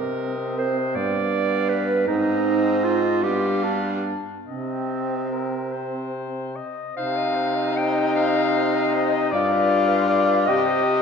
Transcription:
Already playing: C3 C4 A#4 D#5
0.59 C5
0.95 G2 B3 D5 F5
1.69 B4
2.07 G#2 C4 D#4 D#5
2.84 F4
3.22 G2 B3 G4 F5
3.64 D4
4.47 C3 C4 D#5
5.31 A#4
5.72 C5
6.56 D#5
6.96 C3 D#4 C5 F5
7.17 D#5
7.36 C5
7.56 D#5
7.76 C5 G5
7.96 D#5
8.15 C5 F5
8.36 D#5
8.56 C5
8.76 D#5
8.94 C5 D#5
9.13 D#5
9.32 G2 F4 D5
9.52 B4
9.70 D5
9.89 B4
10.09 D5
10.28 B4
10.46 C3 G4 D#5
10.67 C5
10.84 D#5

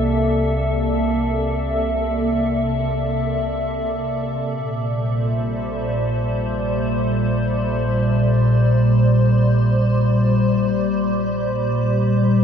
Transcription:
Already playing: C2 C3 A#3 A4 D5 E5
4.49 A#1 A#2
4.79 G3
4.90 C5

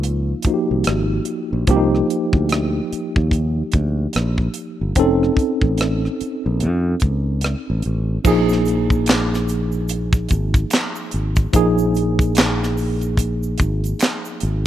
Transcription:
Already playing: C#2 F3 A#3 D#4 F4
0.03 closed hi-hat
0.42 F3 A#3, muted fingered electric bass stroke, kick, closed hi-hat
0.47 D#4 F#4
0.54 G4
0.71 C2
0.84 G#1, cross-stick, closed hi-hat
1.25 closed hi-hat
1.53 A#1
1.67 C2 F3 A#3 D4 G4, kick, closed hi-hat
1.76 D#4
1.95 cross-stick
2.10 closed hi-hat
2.33 D2, kick
2.49 cross-stick, closed hi-hat
2.93 muted fingered electric bass stroke, closed hi-hat
3.16 D#2, kick
3.31 kick, closed hi-hat
3.72 D2, kick, closed hi-hat
4.13 A#1, cross-stick, closed hi-hat
4.38 kick
4.54 closed hi-hat
4.81 G1
4.95 F1 C4 C#4 D#4 A4, kick, closed hi-hat
5.23 cross-stick
5.37 kick, closed hi-hat
5.62 A1, kick
5.78 cross-stick, closed hi-hat
6.05 cross-stick
6.21 muted fingered electric bass stroke, closed hi-hat
6.46 A#1
6.60 F2, closed hi-hat
7.00 C#2, kick, closed hi-hat
7.41 cross-stick, closed hi-hat
7.70 A1
7.82 A1, closed hi-hat
8.24 A#1 F3 A#3 D#4 G#4, kick, crash, shaker
8.49 snare, shaker
8.65 closed hi-hat, shaker
8.90 kick, shaker
9.06 finger snap, snare, clap, closed hi-hat, shaker
9.34 snare, shaker
9.48 closed hi-hat, shaker
9.72 shaker
9.88 closed hi-hat, shaker
10.13 kick, shaker
10.29 G#1, kick, closed hi-hat, shaker
10.54 kick, closed hi-hat, shaker
10.70 finger snap, snare, clap, closed hi-hat, shaker
10.96 shaker
11.11 G#1, closed hi-hat
11.36 kick, closed hi-hat, shaker
11.53 A#1 F3 A#3 D#4 G#4, kick, closed hi-hat, shaker
11.78 shaker
11.95 closed hi-hat, shaker
12.19 kick, closed hi-hat, shaker
12.35 finger snap, snare, clap, closed hi-hat, shaker
12.63 snare, shaker
12.77 open hi-hat, shaker
13.01 closed hi-hat, shaker
13.17 kick, closed hi-hat, shaker
13.43 shaker
13.58 G#1, kick, closed hi-hat, shaker
13.84 closed hi-hat, shaker
13.99 finger snap, snare, clap, closed hi-hat, shaker
14.25 shaker
14.40 G#1, closed hi-hat

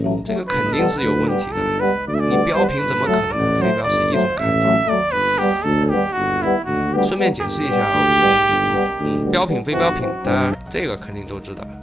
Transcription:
Already playing: A1
0.04 F#3 A3
0.27 F#3 A3
0.48 G1 B4
0.73 A4
0.78 G3 B3
0.98 B4
1.03 D2
1.28 G3 B3 G4
1.52 G1 A4
1.80 G3 B3 B4
2.07 D2 D5
2.15 E5
2.20 D5
2.31 G3 B3
2.54 G3 B3 C5
2.64 B4
2.68 C5
2.79 G1 B4
3.07 F#3 A3 A4
3.32 A1 D5
3.60 F#3 A3 C5
3.83 G1 D5
4.13 F#3 A3 C5
4.38 A1 E5
4.65 F#3 A3
4.86 A3 D5
4.91 F#3
5.12 G1 B4
5.38 G3 B3 G4
5.64 D2 A4
5.85 G4 A4
5.92 G3 B3
6.13 G1 F#4
6.42 G3 B3 E4
6.65 D2 F#4
6.93 G3 B3 G4
7.06 G4
7.18 G3 B3
7.42 G1 G4
7.70 G3 B3
7.93 D2
8.21 G3 B3
8.47 G1
8.74 G3 B3
8.99 D2
9.24 G3 B3
9.48 G3 B3
9.71 G1 E3 C4 F#4
10.00 E3 C4 F#4
10.24 G2 E3 C4 G4
10.50 E3 C4 A4

